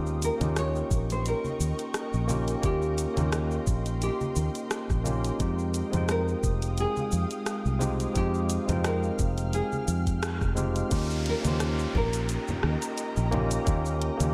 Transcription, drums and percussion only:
0.06 shaker soft
0.22 closed hi-hat soft
0.22 shaker medium
0.41 closed hi-hat soft
0.41 high conga medium
0.41 low conga medium
0.41 shaker soft
0.56 cross-stick medium
0.56 closed hi-hat medium
0.56 shaker soft
0.75 shaker soft
0.91 kick loud
0.91 shaker medium
1.10 closed hi-hat soft
1.10 shaker soft
1.26 closed hi-hat medium
1.26 shaker soft
1.45 high conga medium
1.45 shaker soft
1.60 shaker medium
1.79 closed hi-hat soft
1.79 shaker soft
1.94 cross-stick medium
1.94 closed hi-hat soft
1.94 shaker soft
2.13 shaker soft
2.29 closed hi-hat soft
2.29 high conga medium
2.29 shaker medium
2.48 closed hi-hat soft
2.48 shaker soft
2.63 kick loud
2.63 closed hi-hat medium
2.63 shaker soft
2.82 shaker soft
2.98 closed hi-hat medium
2.98 shaker medium
3.17 closed hi-hat soft
3.17 high conga medium
3.17 low conga medium
3.17 shaker soft
3.32 cross-stick loud
3.32 closed hi-hat medium
3.32 shaker soft
3.51 shaker soft
3.67 kick medium
3.67 shaker medium
3.86 closed hi-hat soft
3.86 shaker soft
4.02 closed hi-hat medium
4.02 shaker soft
4.21 high conga medium
4.21 shaker soft
4.36 shaker medium
4.55 closed hi-hat soft
4.55 shaker soft
4.71 cross-stick loud
4.71 closed hi-hat medium
4.71 shaker soft
4.90 kick medium
4.90 cross-stick soft
4.90 shaker soft
5.06 closed hi-hat soft
5.06 high conga medium
5.06 shaker medium
5.24 closed hi-hat soft
5.24 shaker soft
5.40 kick loud
5.40 closed hi-hat medium
5.40 shaker soft
5.59 shaker soft
5.74 closed hi-hat soft
5.74 shaker medium
5.93 closed hi-hat soft
5.93 high conga medium
5.93 low conga medium
5.93 shaker soft
6.09 cross-stick medium
6.09 closed hi-hat medium
6.09 shaker soft
6.28 shaker soft
6.43 kick loud
6.43 shaker medium
6.62 closed hi-hat soft
6.62 shaker soft
6.78 closed hi-hat medium
6.78 shaker soft
6.96 high conga medium
6.96 shaker soft
7.12 shaker medium
7.31 closed hi-hat soft
7.31 shaker soft
7.46 cross-stick medium
7.46 closed hi-hat medium
7.46 shaker soft
7.66 shaker soft
7.81 closed hi-hat soft
7.81 high conga medium
7.81 shaker medium
8.00 closed hi-hat soft
8.00 shaker soft
8.15 kick medium
8.15 closed hi-hat medium
8.15 shaker soft
8.34 shaker soft
8.50 closed hi-hat medium
8.50 shaker medium
8.69 closed hi-hat soft
8.69 high conga medium
8.69 low conga loud
8.69 shaker soft
8.84 cross-stick loud
8.84 closed hi-hat medium
8.84 shaker soft
9.03 shaker soft
9.19 kick loud
9.19 closed hi-hat soft
9.19 shaker medium
9.38 closed hi-hat soft
9.38 shaker soft
9.53 closed hi-hat medium
9.53 shaker soft
9.72 high conga medium
9.72 shaker soft
9.88 closed hi-hat soft
9.88 shaker medium
10.07 kick medium
10.07 closed hi-hat soft
10.07 shaker soft
10.23 cross-stick loud
10.23 closed hi-hat medium
10.23 shaker soft
10.41 kick medium
10.41 cross-stick soft
10.41 shaker soft
10.57 closed hi-hat soft
10.57 high conga medium
10.57 shaker medium
10.76 closed hi-hat soft
10.76 shaker soft
10.91 kick loud
10.91 closed hi-hat medium
10.91 shaker medium
11.10 shaker soft
11.26 closed hi-hat medium
11.45 closed hi-hat soft
11.45 high conga medium
11.45 shaker medium
11.60 cross-stick medium
11.60 closed hi-hat medium
11.60 shaker medium
11.79 shaker soft
11.95 kick loud
11.95 low conga loud
12.13 closed hi-hat soft
12.13 shaker medium
12.29 closed hi-hat medium
12.29 shaker medium
12.48 high conga medium
12.48 low conga medium
12.48 shaker soft
12.63 cross-stick medium
12.82 closed hi-hat soft
12.82 shaker medium
12.98 closed hi-hat medium
12.98 shaker medium
13.16 shaker soft
13.32 closed hi-hat soft
13.32 high conga medium
13.32 low conga medium
13.51 closed hi-hat soft
13.51 shaker medium
13.67 kick loud
13.67 closed hi-hat medium
13.67 shaker medium
13.86 shaker soft
14.02 closed hi-hat medium
14.20 closed hi-hat soft
14.20 high conga medium
14.20 shaker medium

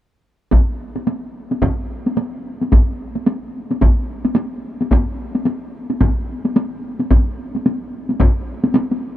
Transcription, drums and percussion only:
0.52 taiko medium
0.52 taiko high medium
0.96 taiko high soft
1.07 taiko high soft
1.51 taiko high soft
1.62 taiko medium
1.62 taiko high medium
2.06 taiko high soft
2.17 taiko high medium
2.61 taiko high soft
2.72 taiko medium
2.72 taiko high medium
3.15 taiko high soft
3.27 taiko high medium
3.71 taiko high soft
3.81 taiko medium
3.81 taiko high medium
4.25 taiko high medium
4.36 taiko high medium
4.81 taiko high soft
4.91 taiko medium
4.91 taiko high medium
5.35 taiko high soft
5.45 taiko high medium
5.90 taiko high soft
6.01 taiko medium
6.01 taiko high medium
6.45 taiko high soft
6.56 taiko high medium
6.99 taiko high soft
7.11 taiko medium
7.11 taiko high medium
7.55 taiko high soft
7.66 taiko high medium
8.09 taiko high soft
8.20 taiko medium
8.20 taiko high medium
8.64 taiko high medium
8.74 taiko high medium
8.91 taiko high soft

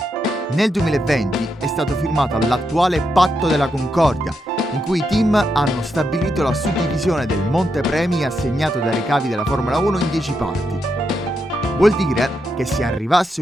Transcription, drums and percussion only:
0.25 snare loud
0.25 closed hi-hat medium
0.25 tambourine loud
0.52 closed hi-hat medium
0.79 kick loud
0.79 closed hi-hat medium
1.07 closed hi-hat medium
1.34 snare loud
1.34 closed hi-hat medium
1.34 tambourine loud
1.61 closed hi-hat medium
1.88 kick medium
1.88 closed hi-hat medium
2.15 closed hi-hat medium
2.42 snare loud
2.42 closed hi-hat medium
2.42 tambourine loud
2.69 closed hi-hat medium
2.96 kick loud
2.96 closed hi-hat medium
3.23 closed hi-hat medium
3.50 snare loud
3.50 closed hi-hat medium
3.50 tambourine loud
3.77 closed hi-hat medium
4.05 kick medium
4.05 closed hi-hat medium
4.32 closed hi-hat medium
4.59 snare loud
4.59 closed hi-hat medium
4.59 tambourine loud
4.86 closed hi-hat medium
5.13 kick loud
5.13 closed hi-hat medium
5.40 kick medium
5.40 closed hi-hat medium
5.67 snare loud
5.67 closed hi-hat medium
5.67 tambourine loud
5.95 closed hi-hat medium
6.22 kick medium
6.22 high tom medium
6.36 high tom medium
6.49 mid tom medium
6.65 snare medium
6.77 snare medium
6.91 kick medium
7.03 floor tom medium
7.18 floor tom medium
7.30 kick loud
7.30 closed hi-hat medium
7.58 closed hi-hat medium
7.85 snare loud
7.85 closed hi-hat medium
7.85 tambourine loud
8.12 closed hi-hat medium
8.38 kick medium
8.38 closed hi-hat medium
8.66 closed hi-hat medium
8.93 snare loud
8.93 closed hi-hat medium
8.93 tambourine loud
9.20 closed hi-hat medium
9.47 kick loud
9.47 closed hi-hat medium
9.74 closed hi-hat medium
10.01 snare loud
10.01 closed hi-hat medium
10.01 tambourine loud
10.28 closed hi-hat medium
10.55 kick medium
10.55 closed hi-hat medium
10.82 closed hi-hat medium
11.09 snare loud
11.09 closed hi-hat medium
11.09 tambourine loud
11.36 closed hi-hat medium
11.63 kick loud
11.63 closed hi-hat medium
11.91 closed hi-hat medium
12.18 snare loud
12.18 closed hi-hat medium
12.18 tambourine loud
12.45 closed hi-hat medium
12.71 kick medium
12.71 closed hi-hat medium

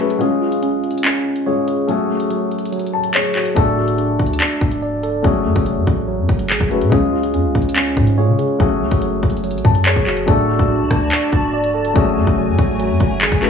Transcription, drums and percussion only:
0.10 closed hi-hat medium
0.21 closed hi-hat medium
0.52 closed hi-hat medium
0.63 closed hi-hat medium
0.84 closed hi-hat soft
0.91 closed hi-hat medium
0.98 closed hi-hat medium
1.05 clap loud
1.36 closed hi-hat medium
1.68 closed hi-hat medium
1.89 closed hi-hat medium
2.20 closed hi-hat medium
2.30 closed hi-hat medium
2.52 closed hi-hat medium
2.59 closed hi-hat medium
2.66 closed hi-hat medium
2.73 closed hi-hat medium
2.80 closed hi-hat medium
2.87 closed hi-hat medium
3.04 closed hi-hat medium
3.14 clap loud
3.36 clap medium
3.36 open hi-hat medium
3.46 closed hi-hat medium
3.56 kick loud
3.56 closed hi-hat medium
3.88 closed hi-hat medium
3.98 closed hi-hat medium
4.19 kick medium
4.19 closed hi-hat soft
4.26 closed hi-hat medium
4.33 closed hi-hat medium
4.41 clap loud
4.61 kick loud
4.72 closed hi-hat medium
5.03 closed hi-hat medium
5.24 kick loud
5.24 closed hi-hat medium
5.56 kick medium
5.56 closed hi-hat medium
5.66 closed hi-hat medium
5.87 kick medium
5.87 closed hi-hat medium
6.29 kick loud
6.39 closed hi-hat medium
6.50 clap loud
6.61 kick medium
6.71 closed hi-hat medium
6.82 closed hi-hat medium
6.92 kick loud
6.92 closed hi-hat medium
7.23 closed hi-hat medium
7.34 closed hi-hat medium
7.55 kick medium
7.55 closed hi-hat soft
7.62 closed hi-hat medium
7.69 closed hi-hat medium
7.76 clap loud
7.97 kick loud
8.07 closed hi-hat medium
8.39 closed hi-hat medium
8.60 kick loud
8.60 closed hi-hat medium
8.91 kick medium
8.91 closed hi-hat medium
9.02 closed hi-hat medium
9.23 kick medium
9.23 closed hi-hat medium
9.30 closed hi-hat medium
9.37 closed hi-hat medium
9.44 closed hi-hat medium
9.51 closed hi-hat medium
9.58 closed hi-hat medium
9.65 kick loud
9.75 closed hi-hat medium
9.86 clap loud
9.96 kick medium
10.07 clap medium
10.07 open hi-hat medium
10.17 closed hi-hat medium
10.28 kick loud
10.28 closed hi-hat medium
10.59 kick loud
10.91 kick loud
10.91 cross-stick medium
10.91 closed hi-hat medium
11.12 clap loud
11.12 closed hi-hat loud
11.32 kick loud
11.32 closed hi-hat medium
11.64 closed hi-hat medium
11.85 closed hi-hat medium
11.96 kick loud
11.96 closed hi-hat medium
12.27 kick loud
12.58 kick loud
12.58 closed hi-hat medium
12.80 closed hi-hat medium
13.00 kick loud
13.00 closed hi-hat medium
13.21 clap loud
13.32 kick medium
13.32 closed hi-hat medium
13.43 clap medium
13.43 closed hi-hat medium

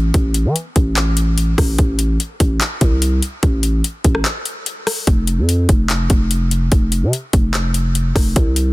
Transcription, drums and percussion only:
0.14 kick loud
0.14 closed hi-hat medium
0.34 closed hi-hat medium
0.56 closed hi-hat medium
0.76 kick medium
0.76 closed hi-hat medium
0.96 clap loud
0.96 closed hi-hat medium
1.17 closed hi-hat medium
1.38 closed hi-hat medium
1.58 kick loud
1.58 cross-stick medium
1.58 open hi-hat medium
1.78 kick loud
1.78 closed hi-hat medium
1.99 closed hi-hat medium
2.20 closed hi-hat medium
2.40 kick medium
2.40 closed hi-hat medium
2.61 clap loud
2.61 closed hi-hat medium
2.81 kick medium
2.81 closed hi-hat medium
3.02 closed hi-hat medium
3.22 closed hi-hat medium
3.43 kick loud
3.43 closed hi-hat medium
3.63 closed hi-hat medium
3.84 closed hi-hat medium
4.04 kick loud
4.04 closed hi-hat medium
4.15 cross-stick medium
4.25 clap loud
4.25 closed hi-hat medium
4.45 closed hi-hat medium
4.66 closed hi-hat medium
4.87 cross-stick medium
4.87 open hi-hat medium
5.07 kick loud
5.07 closed hi-hat medium
5.27 closed hi-hat medium
5.49 closed hi-hat medium
5.69 kick medium
5.69 closed hi-hat medium
5.90 clap loud
5.90 closed hi-hat medium
6.10 kick medium
6.10 closed hi-hat medium
6.31 closed hi-hat medium
6.51 closed hi-hat medium
6.72 kick loud
6.72 closed hi-hat medium
6.92 closed hi-hat medium
7.13 closed hi-hat medium
7.33 kick loud
7.33 closed hi-hat medium
7.54 clap loud
7.54 closed hi-hat medium
7.74 closed hi-hat medium
7.95 closed hi-hat medium
8.16 kick loud
8.16 cross-stick medium
8.16 open hi-hat medium
8.36 kick loud
8.36 closed hi-hat medium
8.56 closed hi-hat medium

